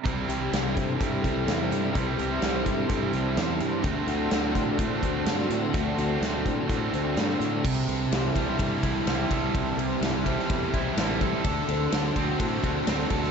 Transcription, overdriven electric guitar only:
\new Staff \with { instrumentName = "Overdriven electric guitar" } { \clef bass \time 4/4 \key c \lydian \tempo 4 = 126 <c e g c' e'>2 <c e g c' e'>2 | <c e g c' e'>2 <c e g c' e'>2 | <d a c' fis'>2 <d a c' fis'>2 | <d a c' fis'>2 <d a c' fis'>2 |
c4 e8 g8 e8 e'8 g8 a'8 | c4 e8 g8 e8 e'8 g8 a'8 | d4 d8 c'8 d8 fis'8 c'8 a'8 | }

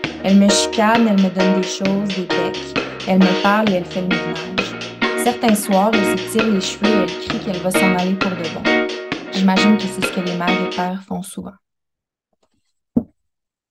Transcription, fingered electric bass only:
\new Staff \with { instrumentName = "Fingered electric bass" } { \clef bass \time 4/4 \key ees \dorian \tempo 4 = 66 ees,4 bes,,8 r8 ees,16 r16 c,16 des,16 c,8 r8 | ees,8 ees,16 r16 bes,,8 r4 bes,,8 des,8 des,16 r16 | ees,8 ees,16 r16 bes,,8 r4 c,8 r4 | }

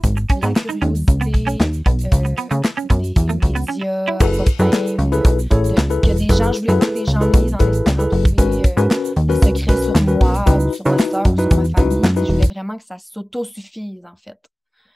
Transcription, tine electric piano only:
\new Staff \with { instrumentName = "Tine electric piano" } { \time 4/4 \key fis \dorian \tempo 4 = 115 r1 | r1 | <e' gis' a' b'>8 r16 <e' gis' a' b'>8. r16 <e' gis' a' b'>8 r16 <e' gis' a' cis''>8 r16 <e' gis' a' b'>8 r16 | <e' gis' a' b'>8 r16 <e' gis' a' b'>8. r16 <e' gis' a' b'>8 r16 <e' gis' a' b'>8 r16 <e' gis' a' b'>8 r16 |
<cis' fis' ais' b'>8 r16 <cis' fis' ais' b'>8. r16 <cis' fis' ais' b'>8 r16 <cis' fis' ais' b'>8 r16 <cis' fis' ais' b'>8 r16 | <dis' e' fis' b'>8 r16 <dis' e' fis' b'>8. r16 <dis' e' fis' b'>8 r16 <dis' e' fis' b'>8 r16 <dis' e' fis' b'>8 r16 | }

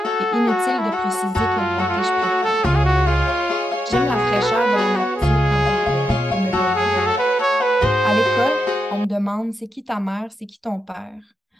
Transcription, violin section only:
\new Staff \with { instrumentName = "Violin section" } { \time 3/4 \key fis \minor \tempo 4 = 139 << { r2. | cis''2.~ | cis''2.~ | cis''2. |
cis''2.~ | cis''2. | bis'2. | } \\ { r2. | <a fis'>2. | <gis eis'>2. | <b fis'>2. |
<gis eis'>2. | <a fis'>2. | <gis fis'>2. | } >> }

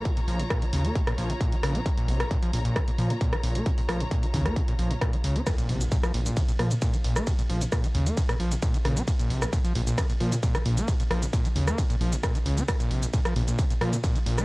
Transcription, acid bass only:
\new Staff \with { instrumentName = "Acid bass" } { \clef bass \time 4/4 \key bes \minor \tempo 4 = 133 bes,16 bes,16 f16 bes,16 bes,16 f16 des16 bes16 bes,16 bes,16 f16 bes,16 bes,16 f16 des16 des'16 | bes,16 bes,16 c16 bes,16 bes,16 f16 bes,16 bes,16 des16 bes,16 f16 bes,16 bes,16 f16 bes,16 bes16 | bes,16 bes,16 f16 bes,16 bes,16 f16 des16 bes16 bes,16 bes,16 f16 bes,16 bes,16 f16 des16 des'16 | bes,16 bes,16 c16 bes,16 bes,16 f16 bes,16 bes,16 des16 bes,16 f16 bes,16 bes,16 f16 bes,16 bes16 |
bes,16 bes,16 f16 bes,16 bes,16 f16 des16 bes16 bes,16 bes,16 f16 bes,16 bes,16 f16 des16 des'16 | bes,16 bes,16 c16 bes,16 bes,16 f16 bes,16 bes,16 des16 bes,16 f16 bes,16 bes,16 f16 bes,16 bes16 | bes,16 bes,16 f16 bes,16 bes,16 f16 des16 bes16 bes,16 bes,16 f16 bes,16 bes,16 f16 des16 des'16 | bes,16 bes,16 c16 bes,16 bes,16 f16 bes,16 bes,16 des16 bes,16 f16 bes,16 bes,16 f16 bes,16 bes16 | }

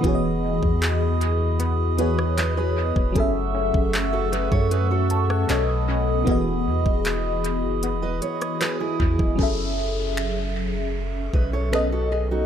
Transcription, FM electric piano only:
\new Staff \with { instrumentName = "FM electric piano" } { \time 4/4 \key fis \dorian \tempo 4 = 77 << { r1 | r2 r16 cis'''16 a''16 fis''8 r8. | r1 | r1 | } \\ { <e b fis' gis' cis'' dis''>2~ <e b fis' gis' cis'' dis''>8 <e b fis' gis' cis''>4. | <fis cis' gis' a' e''>2. <b, b cis' a' dis''>4 | <e b fis' gis' dis''>1 | <fis cis' gis' a' e''>2. <b, b cis' a' dis''>4 | } >> }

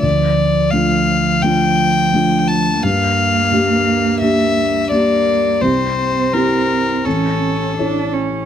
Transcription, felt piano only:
\new Staff \with { instrumentName = "Felt piano" } { \time 4/4 \key d \minor \tempo 4 = 86 d,4 <a d' f'>4 <a d' f'>4 <a d' f'>4 | g,4 <bes d' g'>4 <bes d' g'>4 <bes d' g'>4 | c,4 <c' e' g'>4 a,,4 <e' a' cis''>4 | }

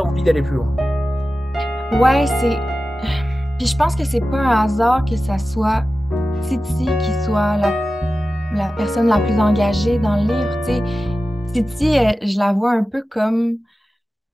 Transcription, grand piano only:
<<
  \new Staff \with { instrumentName = "Grand piano" } { \time 4/4 \key des \mixolydian \tempo 4 = 79 r4 <aes' ees''>4 <aes' f''>8 <bes' ges''>8 <aes' f''>8 <aes' f''>8~ | <aes' f''>8 r2. r8 | r4 <ges' des''>4 <ges' ees''>4. <des' bes'>8 | <fis' cis''>4. <f' d''>4. r4 | }
  \new Staff \with { instrumentName = "Grand piano" } { \clef bass \time 4/4 \key des \mixolydian <f aes des'>4. r4 <f aes des'>8 r4 | r4. <f aes des'>8 r2 | <ges bes ees'>4. r2 r8 | <cis dis b>2 <f bes d'>2 | }
>>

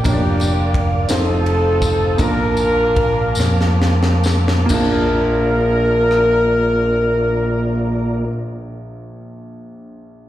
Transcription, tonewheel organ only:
\new Staff \with { instrumentName = "Tonewheel organ" } { \time 6/8 \key bes \major \tempo 4. = 43 << { <bes' d'' d'''>4. <c'' ees'''>4. | <bes' d'''>2. | <bes f' bes' d''>2.~ | <bes f' bes' d''>2. | } \\ { f''4. a''4.~ | a''2. | r2. | r2. | } >> }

